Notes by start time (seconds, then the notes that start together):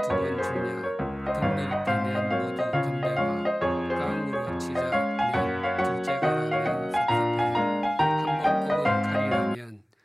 Already playing: B4 D#5
0.10 F#2 A#3 A#4 C#5
0.38 G#4 C5
0.55 F#3 A#3 C#4
0.84 A#4 C#5
0.99 C#2
1.27 C5 D#5
1.42 G1 G2 C#5 F5
1.71 D#5 F#5
1.87 G#2 C4 C5 F5
2.15 C5 D#5
2.30 F#3 A#3 C4 C#5 F5
2.59 C5 D#5
2.73 C#3 F4 C#5 F5
3.03 C5 D#5
3.16 F3 G#3 C#4 C#5 F5
3.45 C5 D#5
3.61 F2 G#4 C#5
3.90 G#4 C5
4.04 G#3 C#4
4.33 G#4 C#5
4.47 F2
4.75 C5 D#5
4.92 G#3 C#4 C#5 F5
5.19 F5 G#5
5.33 F#2 A#3 C#5 F#5
5.63 C#5 F5
5.78 F#3 A#3 C#4 C#5 F#5
6.07 C#5 F5
6.22 D#3 F#4 D#5 F#5
6.51 C#5 F5
6.65 F#3 A#3 C#4 D#5 F#5
6.94 F5 G#5
7.08 A#2 D4 F5 A#5
7.39 F5 G#5
7.55 G#3 A#3 D4 F5 A#5
7.83 F5 G#5
7.99 D#3 G4 G5 A#5
8.27 F5 G#5
8.44 G3 A#3 C#4 D#5 G5
8.70 B4 D#5
8.85 G#2 C4 C5 F5
9.15 C5 D#5
9.31 F#3 G#3 C4 C#5 F5